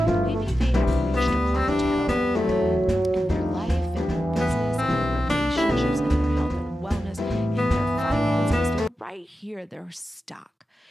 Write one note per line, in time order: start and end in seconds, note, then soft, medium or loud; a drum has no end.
0.06 0.46 G1 medium
0.06 0.31 F3 medium
0.06 0.31 A3 medium
0.06 0.31 B3 medium
0.06 0.31 D4 medium
0.06 0.32 E4 medium
0.06 0.32 F4 loud
0.06 brush sweep soft
0.06 snare medium
0.32 0.41 A3 loud
0.47 0.86 B1 loud
0.47 hi-hat pedal medium
0.60 snare medium
0.74 1.25 G3 loud
0.74 1.25 B3 medium
0.74 1.25 C4 medium
0.74 1.25 D4 medium
0.74 1.25 E4 loud
0.74 snare loud
0.87 1.26 C2 medium
0.87 2.49 G3 loud
0.87 brush sweep soft
0.87 kick medium
0.87 snare soft
0.87 crash medium
1.14 1.57 B3 medium
1.14 snare soft
1.27 1.66 D2 medium
1.27 snare medium
1.27 hi-hat pedal medium
1.54 1.70 C4 medium
1.54 snare soft
1.67 1.82 E2 medium
1.67 1.92 G3 medium
1.67 1.92 B3 medium
1.67 1.92 D4 medium
1.67 2.08 D4 loud
1.67 1.92 E4 medium
1.67 brush sweep soft
1.67 snare soft
1.81 1.94 C2 medium
1.94 2.07 B1 medium
2.07 2.47 F2 medium
2.07 2.37 B3 medium
2.07 snare medium
2.07 hi-hat pedal medium
2.35 2.86 F#3 medium
2.35 2.86 A3 medium
2.35 2.75 A3 medium
2.35 2.86 C4 medium
2.35 2.86 E4 medium
2.35 snare soft
2.47 2.61 F#2 medium
2.47 3.29 F#3 loud
2.47 brush sweep soft
2.47 snare soft
2.61 2.73 E2 medium
2.74 2.87 C2 medium
2.88 3.13 G2 medium
2.88 snare medium
2.88 hi-hat pedal medium
3.15 muted upright bass stroke soft
3.15 snare soft
3.27 3.68 F2 medium
3.27 4.10 F3 loud
3.27 3.53 G3 medium
3.27 3.53 A3 medium
3.27 3.53 D4 medium
3.27 3.53 D#4 medium
3.27 brush sweep medium
3.27 snare soft
3.68 4.07 D#2 medium
3.68 snare medium
3.68 hi-hat pedal soft
3.96 4.47 G3 medium
3.96 4.47 B3 medium
3.96 4.47 D4 medium
3.96 4.47 G4 medium
3.96 snare soft
4.08 4.48 E2 medium
4.08 5.47 E3 loud
4.08 brush sweep soft
4.08 snare soft
4.36 4.75 B3 medium
4.36 snare medium
4.36 ride medium
4.48 4.87 A1 medium
4.48 hi-hat pedal medium
4.78 5.27 C4 medium
4.89 5.28 B1 medium
4.89 5.13 G3 medium
4.89 5.13 B3 medium
4.89 5.14 D4 medium
4.89 5.14 E4 medium
4.89 brush sweep medium
4.89 snare soft
5.29 5.54 C2 medium
5.29 5.54 D4 loud
5.29 snare medium
5.29 hi-hat pedal medium
5.55 6.07 A3 medium
5.55 6.07 C#4 medium
5.55 6.07 D4 medium
5.55 5.72 E4 medium
5.55 6.07 G4 medium
5.55 muted upright bass stroke soft
5.55 snare soft
5.69 5.94 B1 medium
5.69 6.51 D3 loud
5.69 5.97 B3 loud
5.69 brush sweep soft
5.69 snare soft
5.96 6.73 B3 medium
5.96 muted upright bass stroke soft
6.10 6.49 D2 medium
6.10 snare medium
6.10 hi-hat pedal medium
6.23 snare soft
6.36 snare soft
6.49 6.89 E2 medium
6.49 7.17 F3 loud
6.49 brush sweep soft
6.49 snare soft
6.90 7.29 F2 medium
6.90 snare medium
6.90 hi-hat pedal medium
7.17 7.68 G3 medium
7.17 7.68 B3 medium
7.17 7.68 C4 medium
7.17 7.68 E4 medium
7.17 snare soft
7.30 7.69 A2 medium
7.30 8.88 E3 loud
7.30 brush sweep soft
7.30 snare soft
7.57 7.99 B3 medium
7.70 8.09 G2 medium
7.70 snare medium
7.70 hi-hat pedal medium
7.98 8.13 C4 medium
7.98 snare soft
8.10 8.49 A2 loud
8.10 8.51 D4 loud
8.10 brush sweep soft
8.10 snare soft
8.38 8.50 G3 medium
8.38 8.50 B3 medium
8.38 8.50 C4 medium
8.38 8.50 E4 medium
8.50 8.88 E2 loud
8.50 8.76 B3 medium
8.50 snare medium
8.50 hi-hat pedal medium
8.78 8.88 A3 medium
8.78 snare medium
8.78 ride medium